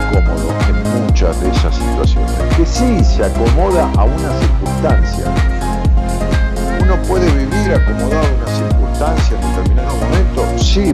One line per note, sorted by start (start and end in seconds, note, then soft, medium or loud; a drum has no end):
0.00 0.23 G#1 medium
0.00 1.05 G#3 medium
0.00 1.05 C4 medium
0.00 1.07 D#4 medium
0.00 0.32 F5 loud
0.00 closed hi-hat medium
0.13 kick loud
0.13 closed hi-hat medium
0.25 0.47 G#1 loud
0.25 0.40 G#3 medium
0.25 0.40 C4 medium
0.25 0.40 D#4 medium
0.25 0.40 C5 medium
0.25 0.40 D#5 medium
0.37 open hi-hat loud
0.49 0.83 G#2 loud
0.49 0.82 G#3 medium
0.49 0.82 C4 medium
0.49 0.82 D#4 medium
0.49 0.82 C5 medium
0.49 0.82 D#5 loud
0.49 closed hi-hat medium
0.61 0.69 F5 medium
0.61 kick loud
0.61 clap loud
0.61 closed hi-hat medium
0.73 0.81 F5 medium
0.85 1.06 G#2 loud
0.85 1.06 G#3 medium
0.85 1.06 C4 medium
0.85 1.06 D#4 medium
0.85 1.06 C5 medium
0.85 1.06 D#5 loud
0.85 open hi-hat loud
0.97 closed hi-hat medium
1.09 1.42 A#1 loud
1.09 2.97 A#3 medium
1.09 1.32 A#3 medium
1.09 2.97 C#4 medium
1.09 1.32 C#4 medium
1.09 2.97 F4 loud
1.09 1.32 F4 medium
1.09 1.32 C#5 medium
1.09 1.32 F5 medium
1.09 kick loud
1.09 closed hi-hat medium
1.33 open hi-hat loud
1.44 1.78 A#1 loud
1.44 1.77 A#3 medium
1.44 1.77 C#4 medium
1.44 1.77 F4 medium
1.44 1.77 C#5 medium
1.44 1.77 F5 medium
1.44 closed hi-hat soft
1.56 kick loud
1.56 clap loud
1.56 closed hi-hat medium
1.68 closed hi-hat soft
1.80 2.13 A#1 loud
1.80 1.94 A#3 medium
1.80 1.94 C#4 medium
1.80 1.94 F4 medium
1.80 1.94 C#5 medium
1.80 1.94 G#5 loud
1.80 open hi-hat loud
1.92 closed hi-hat medium
2.04 kick loud
2.04 closed hi-hat medium
2.16 2.37 A#1 loud
2.16 2.30 A#3 medium
2.16 2.30 C#4 medium
2.16 2.30 F4 medium
2.16 2.30 C#5 medium
2.16 2.30 F5 loud
2.28 open hi-hat loud
2.40 2.73 A#1 loud
2.40 2.73 A#3 loud
2.40 2.73 C#4 medium
2.40 2.73 F4 medium
2.40 2.73 C#5 medium
2.40 2.72 D#5 loud
2.40 2.73 D#5 loud
2.40 closed hi-hat soft
2.52 kick loud
2.52 clap loud
2.52 closed hi-hat medium
2.75 2.97 A#1 loud
2.75 2.96 A#3 medium
2.75 2.96 C#4 medium
2.75 2.96 F4 medium
2.75 2.96 C#5 medium
2.75 2.96 F5 loud
2.75 open hi-hat loud
2.87 closed hi-hat medium
2.99 3.33 C2 loud
2.99 4.88 C3 medium
2.99 3.22 G3 medium
2.99 3.22 C4 medium
2.99 8.67 C4 medium
2.99 3.22 E4 medium
2.99 4.88 E4 medium
2.99 4.88 G4 medium
2.99 3.22 C5 medium
2.99 3.22 E5 medium
2.99 kick loud
2.99 closed hi-hat medium
3.23 open hi-hat loud
3.35 3.68 C2 medium
3.35 3.68 G3 medium
3.35 3.68 C4 medium
3.35 3.68 E4 medium
3.35 3.68 C5 medium
3.35 3.68 E5 medium
3.35 closed hi-hat soft
3.47 kick loud
3.47 clap loud
3.47 closed hi-hat medium
3.59 closed hi-hat soft
3.71 4.04 C2 medium
3.71 3.85 G3 medium
3.71 3.85 C4 medium
3.71 3.85 E4 medium
3.71 3.85 C5 medium
3.71 3.85 A#5 loud
3.71 open hi-hat loud
3.83 closed hi-hat medium
3.94 kick loud
3.94 closed hi-hat medium
4.06 4.28 C2 loud
4.06 4.21 G3 medium
4.06 4.21 C4 medium
4.06 4.21 E4 medium
4.06 4.21 C5 medium
4.06 4.21 E5 medium
4.06 4.21 E5 loud
4.18 open hi-hat loud
4.30 4.63 C2 medium
4.30 4.53 G3 medium
4.30 4.53 C4 medium
4.30 4.53 E4 medium
4.30 4.53 C5 medium
4.30 4.53 E5 medium
4.30 closed hi-hat soft
4.42 kick loud
4.42 clap loud
4.42 closed hi-hat medium
4.66 4.87 C2 loud
4.66 4.87 G3 loud
4.66 4.87 C4 medium
4.66 4.87 E4 medium
4.66 4.87 C5 medium
4.66 4.87 G5 loud
4.66 open hi-hat loud
4.78 closed hi-hat medium
4.90 5.23 F1 medium
4.90 6.78 G#3 medium
4.90 5.12 G#3 medium
4.90 5.12 C4 medium
4.90 6.78 F4 medium
4.90 5.12 F4 medium
4.90 4.97 A#4 medium
4.90 5.12 C5 medium
4.90 5.12 F5 medium
4.90 kick loud
4.90 closed hi-hat medium
5.02 5.09 A#4 medium
5.13 open hi-hat loud
5.25 5.59 F1 loud
5.25 5.58 G#3 medium
5.25 5.58 C4 medium
5.25 5.58 F4 medium
5.25 5.58 C5 medium
5.25 5.58 F5 medium
5.25 closed hi-hat medium
5.37 5.45 A#4 loud
5.37 kick loud
5.37 clap loud
5.37 closed hi-hat medium
5.49 5.57 A#4 medium
5.49 closed hi-hat soft
5.61 5.94 F1 medium
5.61 5.75 G#3 loud
5.61 5.75 C4 medium
5.61 5.75 F4 medium
5.61 5.75 C5 medium
5.61 5.75 G#5 loud
5.61 open hi-hat loud
5.73 closed hi-hat medium
5.85 kick loud
5.85 closed hi-hat medium
5.97 6.18 F1 loud
5.97 6.11 G#3 medium
5.97 6.11 C4 medium
5.97 6.11 F4 medium
5.97 6.11 C5 medium
5.97 6.11 F5 loud
6.09 open hi-hat loud
6.21 6.54 F1 loud
6.21 6.53 G#3 loud
6.21 6.53 C4 medium
6.21 6.53 F4 medium
6.21 6.53 C5 medium
6.21 6.53 D#5 loud
6.21 6.54 D#5 medium
6.21 closed hi-hat medium
6.32 6.49 C5 medium
6.32 kick loud
6.32 clap loud
6.32 closed hi-hat medium
6.56 6.78 F1 loud
6.56 6.77 G#3 loud
6.56 6.77 C4 medium
6.56 6.77 F4 medium
6.56 6.77 C5 medium
6.56 6.77 F5 loud
6.56 open hi-hat loud
6.68 6.78 A#4 medium
6.68 closed hi-hat medium
6.80 7.13 G#1 loud
6.80 8.69 G#3 medium
6.80 7.03 G#3 medium
6.80 7.03 C4 medium
6.80 8.69 D#4 loud
6.80 7.03 D#4 medium
6.80 6.96 G#4 loud
6.80 7.03 C5 medium
6.80 7.03 D#5 medium
6.80 kick loud
6.80 closed hi-hat medium
7.04 open hi-hat loud
7.16 7.49 G#1 loud
7.16 7.49 G#3 medium
7.16 7.49 C4 medium
7.16 7.49 D#4 medium
7.16 7.49 C5 medium
7.16 7.49 D#5 medium
7.16 closed hi-hat medium
7.28 kick loud
7.28 clap loud
7.28 closed hi-hat medium
7.40 closed hi-hat soft
7.51 7.85 G#1 loud
7.51 7.66 G#3 medium
7.51 7.66 C4 medium
7.51 7.66 D#4 medium
7.51 7.59 C5 medium
7.51 7.66 C5 medium
7.51 7.66 G#5 loud
7.51 open hi-hat loud
7.63 7.71 C5 medium
7.63 closed hi-hat medium
7.75 7.92 A#4 medium
7.75 kick loud
7.75 closed hi-hat medium
7.87 8.09 G#1 medium
7.87 8.02 G#3 medium
7.87 8.02 C4 medium
7.87 8.02 D#4 medium
7.87 8.02 C5 medium
7.87 8.02 D#5 loud
7.87 8.02 D#5 medium
7.99 open hi-hat loud
8.11 8.44 G#1 loud
8.11 8.44 G#3 medium
8.11 8.44 C4 medium
8.11 8.44 D#4 medium
8.11 8.19 G#4 medium
8.11 8.44 C5 medium
8.11 8.44 D#5 loud
8.11 closed hi-hat medium
8.23 8.31 G#4 medium
8.23 kick loud
8.23 clap loud
8.23 closed hi-hat medium
8.47 8.68 G#2 medium
8.47 8.68 G#3 medium
8.47 8.68 C4 medium
8.47 8.68 D#4 medium
8.47 8.68 C5 medium
8.47 8.68 D#5 loud
8.47 open hi-hat loud
8.59 closed hi-hat medium
8.71 9.04 A#1 loud
8.71 10.59 A#3 medium
8.71 8.93 A#3 medium
8.71 10.59 C#4 medium
8.71 8.93 C#4 medium
8.71 10.59 F4 medium
8.71 8.93 F4 medium
8.71 8.93 C#5 medium
8.71 8.93 F5 medium
8.71 kick loud
8.71 closed hi-hat medium
8.94 open hi-hat loud
9.06 9.40 A#1 loud
9.06 9.39 A#3 medium
9.06 9.39 C#4 medium
9.06 9.39 F4 medium
9.06 9.39 C#5 medium
9.06 9.39 F5 medium
9.06 closed hi-hat medium
9.18 kick loud
9.18 clap loud
9.18 closed hi-hat medium
9.30 closed hi-hat soft
9.42 9.75 A#1 loud
9.42 9.56 A#3 medium
9.42 9.56 C#4 medium
9.42 9.56 F4 medium
9.42 9.56 C#5 medium
9.42 9.56 G#5 loud
9.42 open hi-hat loud
9.54 closed hi-hat medium
9.66 kick loud
9.66 closed hi-hat medium
9.78 9.99 A#1 loud
9.78 9.92 A#3 medium
9.78 9.92 C#4 medium
9.78 9.92 F4 medium
9.78 9.92 C#5 medium
9.78 9.92 F5 loud
9.90 open hi-hat loud
10.01 10.35 A#1 loud
10.01 10.34 A#3 loud
10.01 10.34 C#4 medium
10.01 10.34 F4 medium
10.01 10.34 C#5 medium
10.01 10.34 D#5 loud
10.01 closed hi-hat medium
10.13 kick loud
10.13 clap loud
10.13 closed hi-hat medium
10.37 10.59 A#1 loud
10.37 10.58 A#3 medium
10.37 10.58 C#4 medium
10.37 10.58 F4 medium
10.37 10.58 C#5 medium
10.37 10.58 F5 loud
10.37 open hi-hat loud
10.49 closed hi-hat medium
10.61 10.91 C2 loud
10.61 10.91 C3 medium
10.61 10.84 G3 medium
10.61 10.84 C4 medium
10.61 10.91 C4 medium
10.61 10.84 E4 medium
10.61 10.91 E4 medium
10.61 10.91 G4 loud
10.61 10.84 C5 medium
10.61 10.84 E5 medium
10.61 kick loud
10.61 closed hi-hat medium
10.73 closed hi-hat soft
10.85 open hi-hat loud